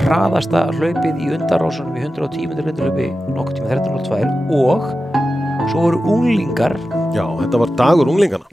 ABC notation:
X:1
M:6/8
L:1/8
Q:3/8=44
K:A
V:1 name="Felt piano"
e2 f e2 z | c2 e f2 g | a2 z e2 z |]
V:2 name="Felt piano" clef=bass
A,, E, C E, E E, | F,, C, F, C, A, C, | A,, E, A, E, C E, |]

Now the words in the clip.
hraðasta hlaupið í undarásunum í 110 metrar grindahlaupi nokkuð tíma 13.02 og svo voru unglingar Já, þetta var dagur unglingana.